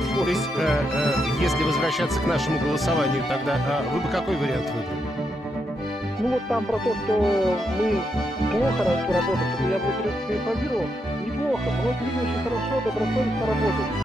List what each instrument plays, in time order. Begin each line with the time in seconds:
Already playing: viola section E4, violin section G4 C5 C6
0.09 cello section C3, viola section A3
0.19 double bass section C2, cello section C3, viola section A3, violin section D6
0.33 cello section C3, viola section A3
0.57 cello section C3, viola section A3
0.66 double bass section C2, cello section C3, viola section A3, violin section C6
0.80 cello section C3, viola section A3
0.90 double bass section C2, cello section C3, viola section A3, violin section E6
1.04 cello section C3, viola section A3
1.15 double bass section C2, cello section C3, viola section A3
1.27 cello section C3, viola section A3, violin section D6
1.38 double bass section C2, cello section C3, viola section A3, violin section F#4 D5 C6
1.49 cello section C3, viola section A3
1.61 double bass section C2, cello section C3, viola section A3
1.73 cello section C3, viola section A3
1.99 cello section C3, viola section A3
2.10 double bass section C2, cello section C3, viola section A3, violin section B5
2.22 cello section C3, viola section A3
2.34 double bass section C2, cello section C3, viola section A3 D4, violin section A5
2.46 cello section C3, viola section A3
2.57 double bass section C2, cello section C3, viola section A3
2.70 cello section C3, viola section A3
2.81 double bass section B1, cello section B2, viola section B3, violin section G4 G5
2.94 cello section B2, viola section B3
3.05 double bass section B1, cello section B2, viola section B3
3.17 cello section B2, viola section B3, violin section F#5
3.32 violin section E5
3.41 cello section B2, viola section B3, violin section A5
3.53 double bass section B1, cello section B2, viola section B3, violin section G5
3.66 cello section B2, viola section B3
3.78 double bass section C2, cello section C3, viola section A3 E4, violin section A4 F#5
3.91 cello section C3, viola section A3
4.02 double bass section C2, cello section C3, viola section A3
4.15 cello section C3, viola section A3, violin section E5
4.28 double bass section D2, cello section D3, viola section A3 D4, violin section F#4 E5
4.41 cello section D3, viola section A3
4.53 double bass section D2, cello section D3, viola section A3
4.66 cello section D3, viola section A3
4.78 violin section D5
4.90 cello section D3, viola section A3
5.03 double bass section D2, cello section D3, viola section A3
5.16 cello section D3, viola section A3
5.28 double bass section D2, cello section D3, viola section A3
5.41 cello section D3, viola section A3
5.52 double bass section D2, cello section D3, viola section A3
5.65 cello section D3, viola section A3
5.77 double bass section G1, cello section G2, viola section G3 D4, violin section G4 B4 D5
6.01 double bass section G1, cello section G2, viola section G3 D4, violin section G4 B4
6.15 violin section F#5
6.24 double bass section G1, cello section G2, viola section G3 D4, violin section G4 B4 G5
6.48 double bass section G1, cello section G2, viola section G3 D4, violin section G4 B4
6.71 double bass section G1, cello section G2, viola section G3 D4, violin section G4 B4 A5
6.95 double bass section G1, cello section G2, viola section G3 D4, violin section G4 B4
7.08 violin section G5
7.20 double bass section D2, cello section D2, viola section C4 D4, violin section A4 D5 F#5
7.44 double bass section D2, cello section D2, viola section C4 D4, violin section A4 D5
7.57 violin section E5
7.67 cello section D2, double bass section D2, viola section C4 D4, violin section A4 D5 F#5
7.91 double bass section D2, cello section D2, viola section C4 D4, violin section A4 D5
8.14 double bass section D2, cello section D2, viola section C4 D4, violin section A4 D5
8.37 double bass section D2, cello section D2, viola section C4 D4, violin section A4 D5
8.61 double bass section E1, cello section E2, viola section B3 E4, violin section G4 B4 E5
8.85 double bass section E1, cello section E2, viola section B3 E4, violin section G4 B4
8.98 violin section G5
9.09 double bass section E1, cello section E2, viola section B3 E4, violin section G4 B4 A5
9.23 violin section B5
9.33 double bass section E1, cello section E2, viola section B3 E4, violin section G4 B4 A5
9.58 double bass section C2, cello section C3, viola section A3 E4, violin section A4 C5 G5
9.82 double bass section C2, cello section C3, viola section A3 E4, violin section A4 C5
10.06 double bass section D2, cello section D3, viola section B3 D4, violin section G4 B4 D5
10.30 double bass section D2, cello section D3, viola section B3 D4, violin section G4 B4
10.55 double bass section D2, cello section D3, viola section B3 D4, violin section G4 B4
10.79 double bass section D2, cello section D3, viola section B3 D4, violin section G4 B4
11.04 double bass section D2, cello section D3, viola section A3 D4, violin section F#4 D5
11.28 double bass section D2, cello section D3, viola section A3 D4, violin section F#4 D5
11.52 double bass section B1, cello section B2, viola section B3 D4, violin section B4 E5 F#5
11.90 violin section F#5
12.01 double bass section E2, cello section E3, viola section B3 E4, violin section G#4 E5 G#5
12.25 violin section F#4
12.48 double bass section A1, cello section A2, viola section C4 E4, violin section E4 C5 A5
12.86 violin section G5
12.95 double bass section A1, cello section A2, viola section D4, violin section F#4 B4 F#5
13.33 violin section G5
13.43 double bass section D2, cello section D3, viola section C4, violin section F#4 A4 A5
13.66 violin section D5
13.90 double bass section G1, cello section G2, viola section B3 E4, violin section G4 B4 B5